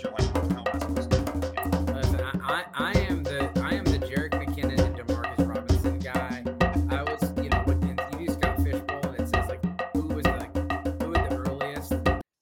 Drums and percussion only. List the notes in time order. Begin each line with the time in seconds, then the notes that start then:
0.04 cowbell, high conga
0.19 bombo low, djembe slap, djembe bass, shekere
0.34 cowbell, djembe slap, djembe tone
0.43 djembe tone
0.50 djembe slap, low conga
0.65 bombo rim, cowbell, high conga
0.74 djembe tone
0.81 bombo rim, djembe slap
0.89 djembe tone
0.96 cowbell, djembe slap, djembe tone, high conga
1.11 bombo rim, bombo low, cowbell, djembe slap, djembe bass, low conga, shekere
1.19 djembe tone
1.27 djembe slap
1.35 djembe tone
1.42 bombo rim, cowbell, djembe slap, shekere
1.57 bombo rim, djembe tone
1.65 djembe tone
1.72 cowbell, djembe slap, high conga, low conga, shekere
1.80 djembe tone
1.87 cowbell, djembe slap, high conga
2.02 bombo low, djembe slap, djembe bass, shekere
2.10 djembe tone
2.19 cowbell, djembe tone
2.34 low conga
2.49 bombo rim, cowbell, high conga
2.64 bombo rim
2.79 cowbell, high conga, djembe tone
2.94 bombo rim, bombo low, cowbell, djembe slap, low conga, djembe bass, shekere
3.10 djembe slap, djembe tone
3.25 bombo rim, cowbell, shekere
3.40 bombo rim, djembe tone
3.56 cowbell, high conga, djembe tone, low conga, shekere
3.71 cowbell, high conga, djembe tone
3.86 bombo low, djembe slap, djembe tone, djembe bass, shekere
4.02 cowbell, djembe tone
4.16 djembe tone, low conga
4.32 bombo rim, cowbell, high conga, djembe tone
4.47 bombo rim, djembe tone
4.63 cowbell, high conga, djembe tone
4.78 bombo low, cowbell, djembe slap, djembe tone, low conga, djembe bass, shekere
4.94 bombo rim
5.08 cowbell, djembe slap, djembe tone, shekere
5.24 bombo rim, djembe tone
5.38 bombo rim, cowbell, djembe tone, low conga
5.54 cowbell, high conga
5.69 bombo low, djembe slap, djembe tone, djembe bass, shekere
5.84 bombo rim, cowbell, djembe tone
6.00 djembe slap, low conga, shekere
6.15 bombo rim, cowbell, djembe slap, low conga
6.30 high conga, shekere
6.45 cowbell, djembe slap, djembe tone, high conga
6.60 bombo rim, bombo low, cowbell, djembe slap, djembe bass, low conga
6.76 djembe bass
6.91 cowbell, djembe slap, djembe tone
7.06 bombo rim, djembe tone
7.22 cowbell, djembe slap, low conga
7.36 cowbell, high conga, djembe tone
7.52 bombo rim, bombo low, djembe slap, djembe bass
7.67 cowbell, djembe tone, djembe bass
7.82 djembe tone, low conga
7.98 bombo rim, cowbell, high conga
8.13 djembe slap
8.28 cowbell, djembe slap, djembe tone, high conga
8.43 bombo rim, bombo low, cowbell, djembe slap, djembe bass, low conga
8.58 djembe bass
8.73 cowbell, djembe slap, djembe tone
8.88 bombo rim, djembe tone
9.03 cowbell, djembe slap, low conga
9.19 cowbell, djembe tone, high conga
9.33 bombo rim, bombo low, djembe slap, djembe bass
9.49 cowbell, djembe tone
9.63 low conga
9.79 bombo rim, cowbell, high conga
9.95 djembe tone
10.09 cowbell, djembe slap, djembe tone, high conga
10.25 bombo rim, bombo low, cowbell, djembe slap, djembe tone, djembe bass, low conga
10.40 djembe slap
10.55 cowbell, djembe slap, djembe tone
10.70 bombo rim, djembe tone
10.85 cowbell, djembe tone
11.00 cowbell, djembe slap, high conga
11.15 bombo rim, bombo low, djembe slap, djembe bass
11.30 cowbell, djembe tone
11.45 djembe slap, low conga
11.61 bombo rim, cowbell, high conga
11.76 djembe slap
11.91 cowbell, djembe slap, high conga, djembe tone
12.06 bombo rim, bombo low, cowbell, djembe slap, djembe tone, low conga, djembe bass